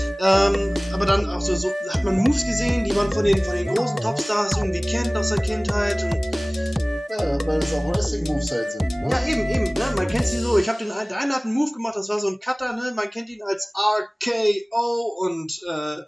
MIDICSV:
0, 0, Header, 1, 4, 480
1, 0, Start_track
1, 0, Tempo, 428571
1, 1810, Time_signature, 4, 2, 24, 8
1, 14534, End_track
2, 0, Start_track
2, 0, Title_t, "Flute"
2, 0, Program_c, 0, 73
2, 0, Note_on_c, 0, 74, 108
2, 233, Note_off_c, 0, 74, 0
2, 262, Note_on_c, 0, 76, 84
2, 346, Note_off_c, 0, 76, 0
2, 359, Note_on_c, 0, 77, 87
2, 547, Note_off_c, 0, 77, 0
2, 612, Note_on_c, 0, 74, 90
2, 1324, Note_off_c, 0, 74, 0
2, 1573, Note_on_c, 0, 74, 84
2, 1756, Note_off_c, 0, 74, 0
2, 1802, Note_on_c, 0, 74, 113
2, 2151, Note_off_c, 0, 74, 0
2, 2179, Note_on_c, 0, 76, 75
2, 2265, Note_off_c, 0, 76, 0
2, 2293, Note_on_c, 0, 77, 80
2, 2476, Note_off_c, 0, 77, 0
2, 2528, Note_on_c, 0, 76, 86
2, 3206, Note_off_c, 0, 76, 0
2, 3248, Note_on_c, 0, 74, 96
2, 3433, Note_off_c, 0, 74, 0
2, 3487, Note_on_c, 0, 73, 82
2, 3672, Note_off_c, 0, 73, 0
2, 3724, Note_on_c, 0, 74, 107
2, 4072, Note_off_c, 0, 74, 0
2, 4092, Note_on_c, 0, 76, 83
2, 4180, Note_off_c, 0, 76, 0
2, 4212, Note_on_c, 0, 77, 88
2, 4396, Note_off_c, 0, 77, 0
2, 4450, Note_on_c, 0, 74, 88
2, 5365, Note_off_c, 0, 74, 0
2, 5411, Note_on_c, 0, 74, 83
2, 5595, Note_off_c, 0, 74, 0
2, 5647, Note_on_c, 0, 74, 112
2, 5993, Note_off_c, 0, 74, 0
2, 6023, Note_on_c, 0, 76, 81
2, 6107, Note_off_c, 0, 76, 0
2, 6131, Note_on_c, 0, 77, 84
2, 6315, Note_off_c, 0, 77, 0
2, 6378, Note_on_c, 0, 76, 85
2, 7051, Note_off_c, 0, 76, 0
2, 7095, Note_on_c, 0, 74, 92
2, 7277, Note_off_c, 0, 74, 0
2, 7334, Note_on_c, 0, 73, 88
2, 7517, Note_off_c, 0, 73, 0
2, 7569, Note_on_c, 0, 74, 109
2, 7914, Note_off_c, 0, 74, 0
2, 7944, Note_on_c, 0, 76, 81
2, 8028, Note_off_c, 0, 76, 0
2, 8041, Note_on_c, 0, 77, 87
2, 8229, Note_off_c, 0, 77, 0
2, 8293, Note_on_c, 0, 74, 90
2, 8937, Note_off_c, 0, 74, 0
2, 9252, Note_on_c, 0, 74, 85
2, 9436, Note_off_c, 0, 74, 0
2, 9483, Note_on_c, 0, 74, 109
2, 9831, Note_off_c, 0, 74, 0
2, 9859, Note_on_c, 0, 76, 75
2, 9945, Note_off_c, 0, 76, 0
2, 9972, Note_on_c, 0, 77, 82
2, 10155, Note_off_c, 0, 77, 0
2, 10208, Note_on_c, 0, 76, 87
2, 10886, Note_off_c, 0, 76, 0
2, 10931, Note_on_c, 0, 74, 94
2, 11115, Note_off_c, 0, 74, 0
2, 11168, Note_on_c, 0, 73, 86
2, 11353, Note_off_c, 0, 73, 0
2, 11409, Note_on_c, 0, 74, 86
2, 11633, Note_off_c, 0, 74, 0
2, 14534, End_track
3, 0, Start_track
3, 0, Title_t, "808-style bass"
3, 0, Program_c, 1, 38
3, 0, Note_on_c, 1, 34, 113
3, 120, Note_off_c, 1, 34, 0
3, 369, Note_on_c, 1, 34, 104
3, 1182, Note_off_c, 1, 34, 0
3, 1215, Note_on_c, 1, 38, 102
3, 1322, Note_off_c, 1, 38, 0
3, 1329, Note_on_c, 1, 34, 109
3, 1790, Note_off_c, 1, 34, 0
3, 2176, Note_on_c, 1, 31, 106
3, 2416, Note_on_c, 1, 50, 100
3, 2433, Note_off_c, 1, 31, 0
3, 2524, Note_off_c, 1, 50, 0
3, 2529, Note_on_c, 1, 31, 107
3, 2990, Note_off_c, 1, 31, 0
3, 3009, Note_on_c, 1, 31, 108
3, 3489, Note_on_c, 1, 43, 103
3, 3506, Note_off_c, 1, 31, 0
3, 3616, Note_on_c, 1, 31, 102
3, 3633, Note_off_c, 1, 43, 0
3, 3724, Note_off_c, 1, 31, 0
3, 3729, Note_on_c, 1, 38, 112
3, 4097, Note_on_c, 1, 50, 100
3, 4114, Note_off_c, 1, 38, 0
3, 4204, Note_off_c, 1, 50, 0
3, 4210, Note_on_c, 1, 50, 103
3, 4450, Note_on_c, 1, 45, 101
3, 4467, Note_off_c, 1, 50, 0
3, 4576, Note_on_c, 1, 50, 100
3, 4593, Note_off_c, 1, 45, 0
3, 4684, Note_off_c, 1, 50, 0
3, 5056, Note_on_c, 1, 50, 104
3, 5165, Note_off_c, 1, 50, 0
3, 5170, Note_on_c, 1, 38, 108
3, 5983, Note_off_c, 1, 38, 0
3, 6016, Note_on_c, 1, 38, 104
3, 6355, Note_off_c, 1, 38, 0
3, 6370, Note_on_c, 1, 38, 111
3, 6831, Note_off_c, 1, 38, 0
3, 6849, Note_on_c, 1, 38, 101
3, 7541, Note_off_c, 1, 38, 0
3, 7570, Note_on_c, 1, 34, 116
3, 7800, Note_off_c, 1, 34, 0
3, 8049, Note_on_c, 1, 34, 105
3, 8863, Note_off_c, 1, 34, 0
3, 8896, Note_on_c, 1, 38, 105
3, 9005, Note_off_c, 1, 38, 0
3, 9009, Note_on_c, 1, 34, 106
3, 9470, Note_off_c, 1, 34, 0
3, 9856, Note_on_c, 1, 31, 107
3, 10097, Note_on_c, 1, 50, 100
3, 10114, Note_off_c, 1, 31, 0
3, 10204, Note_off_c, 1, 50, 0
3, 10209, Note_on_c, 1, 31, 112
3, 10670, Note_off_c, 1, 31, 0
3, 10689, Note_on_c, 1, 31, 103
3, 11170, Note_on_c, 1, 43, 101
3, 11187, Note_off_c, 1, 31, 0
3, 11297, Note_on_c, 1, 31, 100
3, 11314, Note_off_c, 1, 43, 0
3, 11404, Note_off_c, 1, 31, 0
3, 11410, Note_on_c, 1, 38, 111
3, 11856, Note_off_c, 1, 38, 0
3, 14534, End_track
4, 0, Start_track
4, 0, Title_t, "Drums"
4, 610, Note_on_c, 9, 37, 98
4, 722, Note_off_c, 9, 37, 0
4, 849, Note_on_c, 9, 38, 116
4, 961, Note_off_c, 9, 38, 0
4, 1216, Note_on_c, 9, 36, 93
4, 1328, Note_off_c, 9, 36, 0
4, 2176, Note_on_c, 9, 36, 98
4, 2288, Note_off_c, 9, 36, 0
4, 2529, Note_on_c, 9, 36, 92
4, 2529, Note_on_c, 9, 37, 96
4, 2641, Note_off_c, 9, 36, 0
4, 2641, Note_off_c, 9, 37, 0
4, 3009, Note_on_c, 9, 36, 98
4, 3121, Note_off_c, 9, 36, 0
4, 3250, Note_on_c, 9, 38, 122
4, 3362, Note_off_c, 9, 38, 0
4, 3489, Note_on_c, 9, 37, 93
4, 3601, Note_off_c, 9, 37, 0
4, 3729, Note_on_c, 9, 36, 125
4, 3772, Note_on_c, 9, 42, 68
4, 3841, Note_off_c, 9, 36, 0
4, 3884, Note_off_c, 9, 42, 0
4, 4211, Note_on_c, 9, 42, 80
4, 4323, Note_off_c, 9, 42, 0
4, 4449, Note_on_c, 9, 37, 99
4, 4450, Note_on_c, 9, 42, 78
4, 4561, Note_off_c, 9, 37, 0
4, 4562, Note_off_c, 9, 42, 0
4, 4689, Note_on_c, 9, 38, 117
4, 4690, Note_on_c, 9, 42, 85
4, 4801, Note_off_c, 9, 38, 0
4, 4802, Note_off_c, 9, 42, 0
4, 5056, Note_on_c, 9, 36, 92
4, 5056, Note_on_c, 9, 42, 84
4, 5168, Note_off_c, 9, 36, 0
4, 5168, Note_off_c, 9, 42, 0
4, 5407, Note_on_c, 9, 42, 82
4, 5519, Note_off_c, 9, 42, 0
4, 5650, Note_on_c, 9, 42, 87
4, 5762, Note_off_c, 9, 42, 0
4, 6016, Note_on_c, 9, 36, 98
4, 6128, Note_off_c, 9, 36, 0
4, 6130, Note_on_c, 9, 42, 80
4, 6242, Note_off_c, 9, 42, 0
4, 6369, Note_on_c, 9, 37, 98
4, 6370, Note_on_c, 9, 36, 98
4, 6370, Note_on_c, 9, 42, 74
4, 6481, Note_off_c, 9, 37, 0
4, 6482, Note_off_c, 9, 36, 0
4, 6482, Note_off_c, 9, 42, 0
4, 6610, Note_on_c, 9, 42, 84
4, 6722, Note_off_c, 9, 42, 0
4, 6849, Note_on_c, 9, 36, 96
4, 6961, Note_off_c, 9, 36, 0
4, 6977, Note_on_c, 9, 42, 82
4, 7089, Note_off_c, 9, 42, 0
4, 7091, Note_on_c, 9, 38, 120
4, 7091, Note_on_c, 9, 42, 88
4, 7203, Note_off_c, 9, 38, 0
4, 7203, Note_off_c, 9, 42, 0
4, 7327, Note_on_c, 9, 42, 82
4, 7439, Note_off_c, 9, 42, 0
4, 7457, Note_on_c, 9, 42, 41
4, 7532, Note_off_c, 9, 42, 0
4, 7532, Note_on_c, 9, 42, 56
4, 7569, Note_on_c, 9, 36, 123
4, 7613, Note_off_c, 9, 42, 0
4, 7613, Note_on_c, 9, 42, 70
4, 7681, Note_off_c, 9, 36, 0
4, 7725, Note_off_c, 9, 42, 0
4, 8050, Note_on_c, 9, 42, 81
4, 8162, Note_off_c, 9, 42, 0
4, 8289, Note_on_c, 9, 37, 97
4, 8289, Note_on_c, 9, 42, 76
4, 8401, Note_off_c, 9, 37, 0
4, 8401, Note_off_c, 9, 42, 0
4, 8529, Note_on_c, 9, 38, 117
4, 8530, Note_on_c, 9, 42, 84
4, 8641, Note_off_c, 9, 38, 0
4, 8642, Note_off_c, 9, 42, 0
4, 8895, Note_on_c, 9, 36, 94
4, 8896, Note_on_c, 9, 42, 82
4, 9007, Note_off_c, 9, 36, 0
4, 9008, Note_off_c, 9, 42, 0
4, 9247, Note_on_c, 9, 42, 83
4, 9359, Note_off_c, 9, 42, 0
4, 9489, Note_on_c, 9, 42, 89
4, 9601, Note_off_c, 9, 42, 0
4, 9856, Note_on_c, 9, 36, 100
4, 9968, Note_off_c, 9, 36, 0
4, 9970, Note_on_c, 9, 42, 77
4, 10082, Note_off_c, 9, 42, 0
4, 10209, Note_on_c, 9, 36, 95
4, 10209, Note_on_c, 9, 37, 96
4, 10209, Note_on_c, 9, 42, 76
4, 10321, Note_off_c, 9, 36, 0
4, 10321, Note_off_c, 9, 37, 0
4, 10321, Note_off_c, 9, 42, 0
4, 10449, Note_on_c, 9, 42, 85
4, 10561, Note_off_c, 9, 42, 0
4, 10689, Note_on_c, 9, 36, 96
4, 10801, Note_off_c, 9, 36, 0
4, 10817, Note_on_c, 9, 42, 81
4, 10929, Note_off_c, 9, 42, 0
4, 10932, Note_on_c, 9, 38, 123
4, 10932, Note_on_c, 9, 42, 83
4, 11044, Note_off_c, 9, 38, 0
4, 11044, Note_off_c, 9, 42, 0
4, 11168, Note_on_c, 9, 42, 83
4, 11170, Note_on_c, 9, 37, 94
4, 11280, Note_off_c, 9, 42, 0
4, 11282, Note_off_c, 9, 37, 0
4, 11298, Note_on_c, 9, 42, 43
4, 11373, Note_off_c, 9, 42, 0
4, 11373, Note_on_c, 9, 42, 55
4, 11410, Note_on_c, 9, 36, 109
4, 11411, Note_on_c, 9, 49, 91
4, 11453, Note_off_c, 9, 42, 0
4, 11453, Note_on_c, 9, 42, 72
4, 11522, Note_off_c, 9, 36, 0
4, 11523, Note_off_c, 9, 49, 0
4, 11565, Note_off_c, 9, 42, 0
4, 14534, End_track
0, 0, End_of_file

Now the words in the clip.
ähm, aber dann auch so, so hat man Moves gesehen, die man von den, von den großen Topstars irgendwie kennt aus der Kindheit und Ja, weil das auch Wrestling-Moves halt sind. Ne? ja, eben, eben, ne, man kennt sie so, ich habe den, der eine hat einen Move gemacht, das war so ein Cutter, ne, man kennt ihn als RKO und, äh,